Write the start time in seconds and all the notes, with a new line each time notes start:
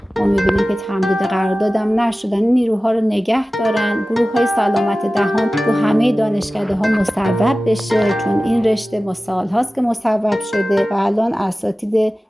0.16 A#4
0.38 C5
0.58 A#4
1.02 G4
1.24 F4
1.41 G4
3.53 A#4
3.65 D5
3.77 C5
4.16 A#4
4.36 G4
4.76 F4
5.17 G4
5.38 A#4
5.53 D3
5.57 D5
6.84 C5
7.24 A#2 A#4
7.90 A#4 A#5 C6
7.95 F5 G5
8.03 C5 D5
8.09 G4 A#4
10.32 A#4
10.53 C5
10.77 A#4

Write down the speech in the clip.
ما می‌بینیم که تمدید قراردادم نشدن نیروها رو نگه دارن. گروه های سلامت دهان تو همه دانشکده ها مصوب بشه چون این رشته ما سال هاست که مصوب شده و الان اساتید